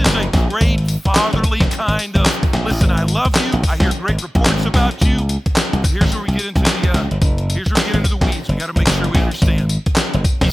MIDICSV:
0, 0, Header, 1, 4, 480
1, 0, Start_track
1, 0, Tempo, 550459
1, 532, Time_signature, 4, 2, 24, 8
1, 9163, End_track
2, 0, Start_track
2, 0, Title_t, "Slap bass"
2, 0, Program_c, 0, 36
2, 55, Note_on_c, 0, 30, 97
2, 242, Note_off_c, 0, 30, 0
2, 294, Note_on_c, 0, 34, 92
2, 408, Note_off_c, 0, 34, 0
2, 531, Note_on_c, 0, 32, 104
2, 834, Note_off_c, 0, 32, 0
2, 1161, Note_on_c, 0, 30, 100
2, 1233, Note_off_c, 0, 30, 0
2, 1400, Note_on_c, 0, 29, 89
2, 1473, Note_off_c, 0, 29, 0
2, 1638, Note_on_c, 0, 32, 91
2, 1712, Note_off_c, 0, 32, 0
2, 1879, Note_on_c, 0, 32, 100
2, 1952, Note_off_c, 0, 32, 0
2, 2215, Note_on_c, 0, 34, 94
2, 2328, Note_off_c, 0, 34, 0
2, 2362, Note_on_c, 0, 33, 98
2, 2434, Note_off_c, 0, 33, 0
2, 2453, Note_on_c, 0, 32, 114
2, 2755, Note_off_c, 0, 32, 0
2, 3081, Note_on_c, 0, 34, 107
2, 3153, Note_off_c, 0, 34, 0
2, 3319, Note_on_c, 0, 36, 86
2, 3392, Note_off_c, 0, 36, 0
2, 3562, Note_on_c, 0, 32, 81
2, 3634, Note_off_c, 0, 32, 0
2, 3797, Note_on_c, 0, 34, 94
2, 3870, Note_off_c, 0, 34, 0
2, 3888, Note_on_c, 0, 32, 99
2, 4077, Note_off_c, 0, 32, 0
2, 4133, Note_on_c, 0, 36, 94
2, 4247, Note_off_c, 0, 36, 0
2, 4374, Note_on_c, 0, 37, 106
2, 4675, Note_off_c, 0, 37, 0
2, 4997, Note_on_c, 0, 36, 100
2, 5071, Note_off_c, 0, 36, 0
2, 5242, Note_on_c, 0, 32, 93
2, 5314, Note_off_c, 0, 32, 0
2, 5475, Note_on_c, 0, 36, 83
2, 5549, Note_off_c, 0, 36, 0
2, 5718, Note_on_c, 0, 36, 94
2, 5791, Note_off_c, 0, 36, 0
2, 6051, Note_on_c, 0, 37, 87
2, 6166, Note_off_c, 0, 37, 0
2, 6200, Note_on_c, 0, 31, 86
2, 6272, Note_off_c, 0, 31, 0
2, 6294, Note_on_c, 0, 30, 98
2, 6595, Note_off_c, 0, 30, 0
2, 6920, Note_on_c, 0, 32, 105
2, 6993, Note_off_c, 0, 32, 0
2, 7162, Note_on_c, 0, 34, 88
2, 7234, Note_off_c, 0, 34, 0
2, 7400, Note_on_c, 0, 30, 92
2, 7473, Note_off_c, 0, 30, 0
2, 7640, Note_on_c, 0, 32, 94
2, 7713, Note_off_c, 0, 32, 0
2, 7733, Note_on_c, 0, 30, 105
2, 7920, Note_off_c, 0, 30, 0
2, 7975, Note_on_c, 0, 34, 94
2, 8088, Note_off_c, 0, 34, 0
2, 8217, Note_on_c, 0, 32, 113
2, 8517, Note_off_c, 0, 32, 0
2, 8843, Note_on_c, 0, 30, 97
2, 8915, Note_off_c, 0, 30, 0
2, 9080, Note_on_c, 0, 29, 89
2, 9152, Note_off_c, 0, 29, 0
2, 9163, End_track
3, 0, Start_track
3, 0, Title_t, "Muted slap bass strokes"
3, 3413, Note_on_c, 9, 29, 49
3, 3500, Note_off_c, 9, 29, 0
3, 5332, Note_on_c, 9, 29, 47
3, 5419, Note_off_c, 9, 29, 0
3, 7259, Note_on_c, 9, 29, 45
3, 7346, Note_off_c, 9, 29, 0
3, 9163, End_track
4, 0, Start_track
4, 0, Title_t, "Drums"
4, 46, Note_on_c, 9, 39, 101
4, 51, Note_on_c, 9, 42, 77
4, 52, Note_on_c, 9, 38, 121
4, 52, Note_on_c, 9, 54, 96
4, 133, Note_off_c, 9, 39, 0
4, 138, Note_off_c, 9, 42, 0
4, 139, Note_off_c, 9, 54, 0
4, 140, Note_off_c, 9, 38, 0
4, 198, Note_on_c, 9, 42, 62
4, 286, Note_off_c, 9, 42, 0
4, 291, Note_on_c, 9, 38, 68
4, 291, Note_on_c, 9, 42, 76
4, 293, Note_on_c, 9, 36, 113
4, 378, Note_off_c, 9, 38, 0
4, 378, Note_off_c, 9, 42, 0
4, 380, Note_off_c, 9, 36, 0
4, 440, Note_on_c, 9, 42, 56
4, 527, Note_off_c, 9, 42, 0
4, 531, Note_on_c, 9, 42, 76
4, 531, Note_on_c, 9, 54, 68
4, 532, Note_on_c, 9, 36, 120
4, 618, Note_off_c, 9, 54, 0
4, 619, Note_off_c, 9, 36, 0
4, 619, Note_off_c, 9, 42, 0
4, 679, Note_on_c, 9, 42, 55
4, 767, Note_off_c, 9, 42, 0
4, 770, Note_on_c, 9, 54, 69
4, 771, Note_on_c, 9, 42, 78
4, 858, Note_off_c, 9, 54, 0
4, 859, Note_off_c, 9, 42, 0
4, 918, Note_on_c, 9, 42, 54
4, 920, Note_on_c, 9, 36, 84
4, 1004, Note_on_c, 9, 39, 101
4, 1006, Note_off_c, 9, 42, 0
4, 1007, Note_off_c, 9, 36, 0
4, 1009, Note_on_c, 9, 54, 109
4, 1010, Note_on_c, 9, 38, 127
4, 1010, Note_on_c, 9, 42, 87
4, 1091, Note_off_c, 9, 39, 0
4, 1096, Note_off_c, 9, 54, 0
4, 1098, Note_off_c, 9, 38, 0
4, 1098, Note_off_c, 9, 42, 0
4, 1158, Note_on_c, 9, 42, 58
4, 1246, Note_off_c, 9, 42, 0
4, 1252, Note_on_c, 9, 36, 85
4, 1255, Note_on_c, 9, 42, 76
4, 1255, Note_on_c, 9, 54, 76
4, 1339, Note_off_c, 9, 36, 0
4, 1342, Note_off_c, 9, 54, 0
4, 1343, Note_off_c, 9, 42, 0
4, 1399, Note_on_c, 9, 36, 99
4, 1399, Note_on_c, 9, 38, 76
4, 1401, Note_on_c, 9, 42, 57
4, 1486, Note_off_c, 9, 36, 0
4, 1487, Note_off_c, 9, 38, 0
4, 1488, Note_off_c, 9, 42, 0
4, 1493, Note_on_c, 9, 54, 61
4, 1494, Note_on_c, 9, 42, 75
4, 1580, Note_off_c, 9, 54, 0
4, 1581, Note_off_c, 9, 42, 0
4, 1644, Note_on_c, 9, 42, 59
4, 1731, Note_off_c, 9, 42, 0
4, 1734, Note_on_c, 9, 54, 62
4, 1735, Note_on_c, 9, 42, 76
4, 1821, Note_off_c, 9, 54, 0
4, 1822, Note_off_c, 9, 42, 0
4, 1877, Note_on_c, 9, 36, 86
4, 1884, Note_on_c, 9, 42, 58
4, 1964, Note_off_c, 9, 36, 0
4, 1966, Note_on_c, 9, 39, 109
4, 1971, Note_off_c, 9, 42, 0
4, 1971, Note_on_c, 9, 42, 79
4, 1972, Note_on_c, 9, 54, 88
4, 1973, Note_on_c, 9, 38, 127
4, 2054, Note_off_c, 9, 39, 0
4, 2058, Note_off_c, 9, 42, 0
4, 2059, Note_off_c, 9, 54, 0
4, 2060, Note_off_c, 9, 38, 0
4, 2118, Note_on_c, 9, 36, 100
4, 2120, Note_on_c, 9, 42, 57
4, 2205, Note_off_c, 9, 36, 0
4, 2207, Note_off_c, 9, 42, 0
4, 2209, Note_on_c, 9, 38, 68
4, 2209, Note_on_c, 9, 42, 75
4, 2296, Note_off_c, 9, 42, 0
4, 2297, Note_off_c, 9, 38, 0
4, 2359, Note_on_c, 9, 42, 51
4, 2446, Note_off_c, 9, 42, 0
4, 2450, Note_on_c, 9, 36, 123
4, 2450, Note_on_c, 9, 42, 70
4, 2450, Note_on_c, 9, 54, 73
4, 2537, Note_off_c, 9, 36, 0
4, 2537, Note_off_c, 9, 42, 0
4, 2537, Note_off_c, 9, 54, 0
4, 2593, Note_on_c, 9, 42, 54
4, 2681, Note_off_c, 9, 42, 0
4, 2687, Note_on_c, 9, 54, 73
4, 2688, Note_on_c, 9, 42, 81
4, 2774, Note_off_c, 9, 54, 0
4, 2776, Note_off_c, 9, 42, 0
4, 2833, Note_on_c, 9, 42, 52
4, 2838, Note_on_c, 9, 36, 83
4, 2920, Note_off_c, 9, 42, 0
4, 2921, Note_on_c, 9, 39, 106
4, 2925, Note_off_c, 9, 36, 0
4, 2925, Note_on_c, 9, 54, 102
4, 2927, Note_on_c, 9, 38, 125
4, 2927, Note_on_c, 9, 42, 97
4, 3008, Note_off_c, 9, 39, 0
4, 3012, Note_off_c, 9, 54, 0
4, 3014, Note_off_c, 9, 38, 0
4, 3014, Note_off_c, 9, 42, 0
4, 3074, Note_on_c, 9, 42, 65
4, 3161, Note_off_c, 9, 42, 0
4, 3170, Note_on_c, 9, 36, 89
4, 3170, Note_on_c, 9, 46, 78
4, 3170, Note_on_c, 9, 54, 76
4, 3257, Note_off_c, 9, 36, 0
4, 3257, Note_off_c, 9, 54, 0
4, 3258, Note_off_c, 9, 46, 0
4, 3314, Note_on_c, 9, 38, 75
4, 3316, Note_on_c, 9, 42, 58
4, 3317, Note_on_c, 9, 36, 98
4, 3402, Note_off_c, 9, 38, 0
4, 3403, Note_off_c, 9, 42, 0
4, 3404, Note_off_c, 9, 36, 0
4, 3411, Note_on_c, 9, 42, 79
4, 3411, Note_on_c, 9, 54, 60
4, 3498, Note_off_c, 9, 42, 0
4, 3498, Note_off_c, 9, 54, 0
4, 3558, Note_on_c, 9, 42, 57
4, 3645, Note_off_c, 9, 42, 0
4, 3649, Note_on_c, 9, 54, 60
4, 3650, Note_on_c, 9, 42, 72
4, 3736, Note_off_c, 9, 54, 0
4, 3737, Note_off_c, 9, 42, 0
4, 3795, Note_on_c, 9, 36, 92
4, 3796, Note_on_c, 9, 42, 62
4, 3882, Note_off_c, 9, 36, 0
4, 3883, Note_off_c, 9, 42, 0
4, 3883, Note_on_c, 9, 39, 102
4, 3888, Note_on_c, 9, 42, 74
4, 3889, Note_on_c, 9, 38, 115
4, 3889, Note_on_c, 9, 54, 98
4, 3970, Note_off_c, 9, 39, 0
4, 3975, Note_off_c, 9, 42, 0
4, 3976, Note_off_c, 9, 54, 0
4, 3977, Note_off_c, 9, 38, 0
4, 4038, Note_on_c, 9, 42, 55
4, 4126, Note_off_c, 9, 42, 0
4, 4132, Note_on_c, 9, 38, 69
4, 4132, Note_on_c, 9, 46, 72
4, 4133, Note_on_c, 9, 36, 106
4, 4220, Note_off_c, 9, 36, 0
4, 4220, Note_off_c, 9, 38, 0
4, 4220, Note_off_c, 9, 46, 0
4, 4281, Note_on_c, 9, 42, 54
4, 4369, Note_off_c, 9, 42, 0
4, 4373, Note_on_c, 9, 36, 124
4, 4374, Note_on_c, 9, 42, 77
4, 4374, Note_on_c, 9, 54, 73
4, 4460, Note_off_c, 9, 36, 0
4, 4461, Note_off_c, 9, 54, 0
4, 4462, Note_off_c, 9, 42, 0
4, 4521, Note_on_c, 9, 42, 57
4, 4609, Note_off_c, 9, 42, 0
4, 4614, Note_on_c, 9, 54, 71
4, 4615, Note_on_c, 9, 42, 78
4, 4701, Note_off_c, 9, 54, 0
4, 4703, Note_off_c, 9, 42, 0
4, 4761, Note_on_c, 9, 42, 57
4, 4762, Note_on_c, 9, 36, 81
4, 4848, Note_off_c, 9, 42, 0
4, 4849, Note_off_c, 9, 36, 0
4, 4850, Note_on_c, 9, 39, 106
4, 4854, Note_on_c, 9, 54, 100
4, 4856, Note_on_c, 9, 38, 127
4, 4856, Note_on_c, 9, 42, 95
4, 4937, Note_off_c, 9, 39, 0
4, 4942, Note_off_c, 9, 54, 0
4, 4943, Note_off_c, 9, 38, 0
4, 4943, Note_off_c, 9, 42, 0
4, 5000, Note_on_c, 9, 42, 64
4, 5087, Note_off_c, 9, 42, 0
4, 5093, Note_on_c, 9, 36, 95
4, 5096, Note_on_c, 9, 54, 78
4, 5097, Note_on_c, 9, 42, 71
4, 5180, Note_off_c, 9, 36, 0
4, 5184, Note_off_c, 9, 42, 0
4, 5184, Note_off_c, 9, 54, 0
4, 5241, Note_on_c, 9, 36, 104
4, 5242, Note_on_c, 9, 38, 77
4, 5243, Note_on_c, 9, 42, 59
4, 5328, Note_off_c, 9, 36, 0
4, 5329, Note_off_c, 9, 38, 0
4, 5330, Note_off_c, 9, 42, 0
4, 5335, Note_on_c, 9, 54, 63
4, 5336, Note_on_c, 9, 42, 77
4, 5422, Note_off_c, 9, 54, 0
4, 5423, Note_off_c, 9, 42, 0
4, 5481, Note_on_c, 9, 42, 61
4, 5568, Note_off_c, 9, 42, 0
4, 5571, Note_on_c, 9, 54, 66
4, 5572, Note_on_c, 9, 42, 75
4, 5658, Note_off_c, 9, 54, 0
4, 5659, Note_off_c, 9, 42, 0
4, 5717, Note_on_c, 9, 36, 88
4, 5721, Note_on_c, 9, 42, 57
4, 5804, Note_off_c, 9, 36, 0
4, 5807, Note_on_c, 9, 39, 102
4, 5809, Note_off_c, 9, 42, 0
4, 5812, Note_on_c, 9, 42, 88
4, 5813, Note_on_c, 9, 38, 120
4, 5813, Note_on_c, 9, 54, 91
4, 5894, Note_off_c, 9, 39, 0
4, 5899, Note_off_c, 9, 42, 0
4, 5900, Note_off_c, 9, 54, 0
4, 5901, Note_off_c, 9, 38, 0
4, 5960, Note_on_c, 9, 36, 104
4, 5960, Note_on_c, 9, 42, 57
4, 6047, Note_off_c, 9, 36, 0
4, 6047, Note_off_c, 9, 42, 0
4, 6054, Note_on_c, 9, 38, 65
4, 6054, Note_on_c, 9, 42, 83
4, 6142, Note_off_c, 9, 38, 0
4, 6142, Note_off_c, 9, 42, 0
4, 6201, Note_on_c, 9, 42, 56
4, 6288, Note_off_c, 9, 42, 0
4, 6292, Note_on_c, 9, 42, 73
4, 6292, Note_on_c, 9, 54, 71
4, 6293, Note_on_c, 9, 36, 122
4, 6379, Note_off_c, 9, 54, 0
4, 6380, Note_off_c, 9, 36, 0
4, 6380, Note_off_c, 9, 42, 0
4, 6437, Note_on_c, 9, 42, 55
4, 6524, Note_off_c, 9, 42, 0
4, 6537, Note_on_c, 9, 54, 76
4, 6538, Note_on_c, 9, 42, 73
4, 6624, Note_off_c, 9, 54, 0
4, 6625, Note_off_c, 9, 42, 0
4, 6681, Note_on_c, 9, 42, 57
4, 6682, Note_on_c, 9, 36, 83
4, 6768, Note_off_c, 9, 42, 0
4, 6769, Note_off_c, 9, 36, 0
4, 6770, Note_on_c, 9, 39, 96
4, 6774, Note_on_c, 9, 54, 104
4, 6776, Note_on_c, 9, 38, 127
4, 6776, Note_on_c, 9, 42, 99
4, 6857, Note_off_c, 9, 39, 0
4, 6861, Note_off_c, 9, 54, 0
4, 6863, Note_off_c, 9, 38, 0
4, 6863, Note_off_c, 9, 42, 0
4, 6920, Note_on_c, 9, 42, 62
4, 7007, Note_off_c, 9, 42, 0
4, 7014, Note_on_c, 9, 36, 88
4, 7018, Note_on_c, 9, 42, 73
4, 7018, Note_on_c, 9, 54, 73
4, 7101, Note_off_c, 9, 36, 0
4, 7105, Note_off_c, 9, 42, 0
4, 7105, Note_off_c, 9, 54, 0
4, 7161, Note_on_c, 9, 36, 100
4, 7163, Note_on_c, 9, 38, 77
4, 7164, Note_on_c, 9, 42, 60
4, 7248, Note_off_c, 9, 36, 0
4, 7250, Note_off_c, 9, 38, 0
4, 7252, Note_off_c, 9, 42, 0
4, 7256, Note_on_c, 9, 42, 73
4, 7256, Note_on_c, 9, 54, 64
4, 7343, Note_off_c, 9, 54, 0
4, 7344, Note_off_c, 9, 42, 0
4, 7406, Note_on_c, 9, 42, 52
4, 7493, Note_off_c, 9, 42, 0
4, 7498, Note_on_c, 9, 42, 75
4, 7498, Note_on_c, 9, 54, 61
4, 7585, Note_off_c, 9, 54, 0
4, 7586, Note_off_c, 9, 42, 0
4, 7639, Note_on_c, 9, 36, 90
4, 7646, Note_on_c, 9, 42, 59
4, 7727, Note_off_c, 9, 36, 0
4, 7730, Note_on_c, 9, 39, 103
4, 7733, Note_off_c, 9, 42, 0
4, 7735, Note_on_c, 9, 42, 82
4, 7736, Note_on_c, 9, 38, 127
4, 7736, Note_on_c, 9, 54, 96
4, 7817, Note_off_c, 9, 39, 0
4, 7822, Note_off_c, 9, 42, 0
4, 7823, Note_off_c, 9, 54, 0
4, 7824, Note_off_c, 9, 38, 0
4, 7885, Note_on_c, 9, 42, 55
4, 7972, Note_off_c, 9, 42, 0
4, 7975, Note_on_c, 9, 36, 116
4, 7976, Note_on_c, 9, 38, 68
4, 7976, Note_on_c, 9, 42, 85
4, 8062, Note_off_c, 9, 36, 0
4, 8063, Note_off_c, 9, 38, 0
4, 8063, Note_off_c, 9, 42, 0
4, 8122, Note_on_c, 9, 42, 54
4, 8209, Note_off_c, 9, 42, 0
4, 8213, Note_on_c, 9, 36, 121
4, 8213, Note_on_c, 9, 42, 75
4, 8213, Note_on_c, 9, 54, 70
4, 8300, Note_off_c, 9, 42, 0
4, 8300, Note_off_c, 9, 54, 0
4, 8301, Note_off_c, 9, 36, 0
4, 8355, Note_on_c, 9, 42, 51
4, 8443, Note_off_c, 9, 42, 0
4, 8453, Note_on_c, 9, 54, 73
4, 8454, Note_on_c, 9, 42, 79
4, 8540, Note_off_c, 9, 54, 0
4, 8541, Note_off_c, 9, 42, 0
4, 8599, Note_on_c, 9, 42, 60
4, 8602, Note_on_c, 9, 36, 88
4, 8685, Note_on_c, 9, 39, 104
4, 8686, Note_off_c, 9, 42, 0
4, 8689, Note_off_c, 9, 36, 0
4, 8689, Note_on_c, 9, 54, 102
4, 8691, Note_on_c, 9, 38, 127
4, 8691, Note_on_c, 9, 42, 92
4, 8772, Note_off_c, 9, 39, 0
4, 8776, Note_off_c, 9, 54, 0
4, 8778, Note_off_c, 9, 38, 0
4, 8778, Note_off_c, 9, 42, 0
4, 8839, Note_on_c, 9, 42, 59
4, 8926, Note_off_c, 9, 42, 0
4, 8933, Note_on_c, 9, 36, 93
4, 8936, Note_on_c, 9, 42, 74
4, 8936, Note_on_c, 9, 54, 79
4, 9020, Note_off_c, 9, 36, 0
4, 9023, Note_off_c, 9, 42, 0
4, 9023, Note_off_c, 9, 54, 0
4, 9080, Note_on_c, 9, 36, 102
4, 9080, Note_on_c, 9, 38, 78
4, 9082, Note_on_c, 9, 42, 58
4, 9163, Note_off_c, 9, 36, 0
4, 9163, Note_off_c, 9, 38, 0
4, 9163, Note_off_c, 9, 42, 0
4, 9163, End_track
0, 0, End_of_file